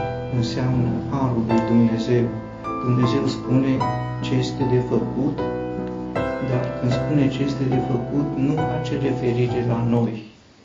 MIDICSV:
0, 0, Header, 1, 2, 480
1, 0, Start_track
1, 0, Tempo, 767263
1, 942, Time_signature, 3, 2, 24, 8
1, 1902, Tempo, 780234
1, 4302, Tempo, 804290
1, 4782, Tempo, 857143
1, 5262, Tempo, 899550
1, 5992, End_track
2, 0, Start_track
2, 0, Title_t, "Grand piano"
2, 0, Program_c, 0, 0
2, 0, Control_c, 0, 64, 127
2, 0, Note_on_c, 0, 28, 64
2, 0, Note_on_c, 0, 40, 59
2, 0, Note_on_c, 0, 55, 49
2, 0, Note_on_c, 0, 59, 49
2, 0, Note_on_c, 0, 64, 59
2, 0, Note_on_c, 0, 67, 76
2, 0, Note_on_c, 0, 71, 74
2, 0, Note_on_c, 0, 76, 72
2, 0, Note_on_c, 0, 79, 95
2, 216, Note_off_c, 0, 28, 0
2, 217, Note_off_c, 0, 40, 0
2, 229, Note_off_c, 0, 59, 0
2, 229, Note_on_c, 0, 59, 53
2, 230, Note_off_c, 0, 55, 0
2, 230, Note_on_c, 0, 55, 54
2, 232, Note_off_c, 0, 64, 0
2, 232, Note_on_c, 0, 64, 62
2, 436, Note_off_c, 0, 71, 0
2, 437, Note_off_c, 0, 76, 0
2, 439, Note_off_c, 0, 55, 0
2, 439, Note_off_c, 0, 59, 0
2, 441, Note_off_c, 0, 64, 0
2, 456, Note_on_c, 0, 28, 63
2, 457, Note_on_c, 0, 40, 65
2, 458, Note_off_c, 0, 79, 0
2, 691, Note_off_c, 0, 28, 0
2, 691, Note_off_c, 0, 40, 0
2, 694, Note_on_c, 0, 55, 53
2, 694, Note_on_c, 0, 59, 58
2, 698, Note_on_c, 0, 64, 55
2, 915, Note_off_c, 0, 55, 0
2, 915, Note_off_c, 0, 59, 0
2, 917, Note_off_c, 0, 64, 0
2, 934, Note_on_c, 0, 81, 115
2, 938, Note_on_c, 0, 45, 74
2, 939, Note_on_c, 0, 33, 67
2, 942, Note_on_c, 0, 76, 93
2, 943, Note_on_c, 0, 72, 85
2, 952, Control_c, 0, 64, 0
2, 955, Note_off_c, 0, 67, 0
2, 1053, Control_c, 0, 64, 127
2, 1172, Note_off_c, 0, 33, 0
2, 1172, Note_off_c, 0, 45, 0
2, 1179, Note_on_c, 0, 60, 59
2, 1181, Note_on_c, 0, 57, 51
2, 1184, Note_on_c, 0, 64, 62
2, 1394, Note_off_c, 0, 60, 0
2, 1395, Note_off_c, 0, 57, 0
2, 1397, Note_off_c, 0, 64, 0
2, 1409, Note_on_c, 0, 45, 62
2, 1410, Note_on_c, 0, 33, 66
2, 1634, Note_off_c, 0, 76, 0
2, 1635, Note_off_c, 0, 72, 0
2, 1647, Note_off_c, 0, 33, 0
2, 1647, Note_off_c, 0, 45, 0
2, 1653, Note_on_c, 0, 86, 113
2, 1655, Note_off_c, 0, 81, 0
2, 1660, Note_on_c, 0, 57, 53
2, 1664, Note_on_c, 0, 60, 60
2, 1664, Note_on_c, 0, 64, 66
2, 1878, Note_off_c, 0, 57, 0
2, 1880, Note_off_c, 0, 64, 0
2, 1881, Note_off_c, 0, 60, 0
2, 1895, Note_on_c, 0, 84, 94
2, 1897, Note_on_c, 0, 45, 61
2, 1898, Note_on_c, 0, 33, 65
2, 1899, Note_off_c, 0, 86, 0
2, 1899, Note_on_c, 0, 81, 69
2, 1900, Note_on_c, 0, 76, 71
2, 2135, Note_off_c, 0, 45, 0
2, 2136, Note_off_c, 0, 33, 0
2, 2144, Note_on_c, 0, 57, 61
2, 2147, Note_on_c, 0, 60, 61
2, 2149, Note_on_c, 0, 64, 58
2, 2338, Note_on_c, 0, 47, 72
2, 2362, Note_off_c, 0, 81, 0
2, 2363, Note_off_c, 0, 57, 0
2, 2363, Note_off_c, 0, 76, 0
2, 2365, Note_off_c, 0, 60, 0
2, 2366, Note_off_c, 0, 64, 0
2, 2371, Note_on_c, 0, 83, 119
2, 2379, Note_on_c, 0, 35, 70
2, 2380, Note_on_c, 0, 78, 94
2, 2383, Note_on_c, 0, 75, 85
2, 2385, Note_off_c, 0, 84, 0
2, 2400, Control_c, 0, 64, 0
2, 2481, Control_c, 0, 64, 127
2, 2594, Note_off_c, 0, 47, 0
2, 2615, Note_off_c, 0, 35, 0
2, 2621, Note_on_c, 0, 54, 53
2, 2626, Note_on_c, 0, 63, 62
2, 2627, Note_on_c, 0, 59, 58
2, 2837, Note_off_c, 0, 78, 0
2, 2839, Note_off_c, 0, 54, 0
2, 2839, Note_off_c, 0, 75, 0
2, 2841, Note_off_c, 0, 63, 0
2, 2842, Note_off_c, 0, 59, 0
2, 2857, Note_off_c, 0, 83, 0
2, 2863, Note_on_c, 0, 81, 99
2, 2867, Note_on_c, 0, 47, 62
2, 2868, Note_on_c, 0, 35, 64
2, 3099, Note_off_c, 0, 47, 0
2, 3100, Note_off_c, 0, 35, 0
2, 3109, Note_on_c, 0, 54, 60
2, 3112, Note_on_c, 0, 59, 58
2, 3115, Note_on_c, 0, 63, 62
2, 3321, Note_off_c, 0, 54, 0
2, 3323, Note_off_c, 0, 59, 0
2, 3325, Note_off_c, 0, 63, 0
2, 3342, Note_off_c, 0, 81, 0
2, 3342, Note_on_c, 0, 71, 97
2, 3347, Note_on_c, 0, 35, 64
2, 3347, Note_on_c, 0, 47, 63
2, 3348, Note_on_c, 0, 63, 69
2, 3348, Note_on_c, 0, 66, 73
2, 3576, Note_off_c, 0, 35, 0
2, 3576, Note_off_c, 0, 47, 0
2, 3583, Note_off_c, 0, 63, 0
2, 3584, Note_on_c, 0, 54, 60
2, 3588, Note_on_c, 0, 59, 59
2, 3592, Note_on_c, 0, 63, 60
2, 3798, Note_off_c, 0, 54, 0
2, 3799, Note_off_c, 0, 66, 0
2, 3801, Note_off_c, 0, 59, 0
2, 3803, Note_off_c, 0, 63, 0
2, 3813, Note_off_c, 0, 71, 0
2, 3818, Note_on_c, 0, 76, 115
2, 3820, Note_on_c, 0, 36, 73
2, 3822, Note_on_c, 0, 48, 82
2, 3822, Note_on_c, 0, 71, 80
2, 3824, Note_on_c, 0, 72, 90
2, 3833, Control_c, 0, 64, 0
2, 3943, Control_c, 0, 64, 127
2, 4044, Note_off_c, 0, 71, 0
2, 4045, Note_off_c, 0, 72, 0
2, 4046, Note_on_c, 0, 74, 96
2, 4049, Note_on_c, 0, 52, 62
2, 4052, Note_off_c, 0, 36, 0
2, 4053, Note_off_c, 0, 48, 0
2, 4053, Note_on_c, 0, 59, 55
2, 4054, Note_on_c, 0, 64, 63
2, 4059, Note_off_c, 0, 76, 0
2, 4270, Note_off_c, 0, 52, 0
2, 4272, Note_off_c, 0, 59, 0
2, 4273, Note_off_c, 0, 64, 0
2, 4285, Note_on_c, 0, 76, 102
2, 4289, Note_on_c, 0, 36, 65
2, 4289, Note_on_c, 0, 48, 70
2, 4293, Note_off_c, 0, 74, 0
2, 4293, Note_on_c, 0, 71, 72
2, 4294, Note_on_c, 0, 72, 70
2, 4525, Note_off_c, 0, 36, 0
2, 4525, Note_off_c, 0, 48, 0
2, 4526, Note_on_c, 0, 52, 58
2, 4527, Note_on_c, 0, 59, 53
2, 4532, Note_on_c, 0, 64, 62
2, 4751, Note_off_c, 0, 52, 0
2, 4751, Note_off_c, 0, 59, 0
2, 4753, Note_off_c, 0, 71, 0
2, 4754, Note_off_c, 0, 64, 0
2, 4754, Note_off_c, 0, 72, 0
2, 4765, Note_on_c, 0, 78, 88
2, 4772, Note_on_c, 0, 36, 62
2, 4772, Note_on_c, 0, 48, 63
2, 4773, Note_off_c, 0, 76, 0
2, 5004, Note_off_c, 0, 36, 0
2, 5004, Note_off_c, 0, 48, 0
2, 5010, Note_on_c, 0, 52, 52
2, 5013, Note_on_c, 0, 59, 53
2, 5015, Note_on_c, 0, 64, 61
2, 5235, Note_off_c, 0, 52, 0
2, 5237, Note_off_c, 0, 59, 0
2, 5238, Note_off_c, 0, 64, 0
2, 5238, Note_off_c, 0, 78, 0
2, 5246, Note_on_c, 0, 78, 101
2, 5249, Note_on_c, 0, 35, 71
2, 5250, Note_on_c, 0, 47, 72
2, 5251, Note_on_c, 0, 71, 89
2, 5271, Control_c, 0, 64, 0
2, 5355, Control_c, 0, 64, 127
2, 5490, Note_off_c, 0, 35, 0
2, 5490, Note_off_c, 0, 47, 0
2, 5495, Note_on_c, 0, 52, 53
2, 5499, Note_on_c, 0, 59, 52
2, 5499, Note_on_c, 0, 64, 58
2, 5718, Note_off_c, 0, 71, 0
2, 5719, Note_off_c, 0, 52, 0
2, 5720, Note_off_c, 0, 64, 0
2, 5721, Note_off_c, 0, 59, 0
2, 5734, Note_on_c, 0, 79, 74
2, 5736, Note_on_c, 0, 35, 63
2, 5737, Note_off_c, 0, 78, 0
2, 5738, Note_on_c, 0, 47, 57
2, 5741, Note_on_c, 0, 76, 51
2, 5742, Note_on_c, 0, 71, 53
2, 5970, Note_off_c, 0, 35, 0
2, 5971, Note_off_c, 0, 47, 0
2, 5992, Note_off_c, 0, 71, 0
2, 5992, Note_off_c, 0, 76, 0
2, 5992, Note_off_c, 0, 79, 0
2, 5992, End_track
0, 0, End_of_file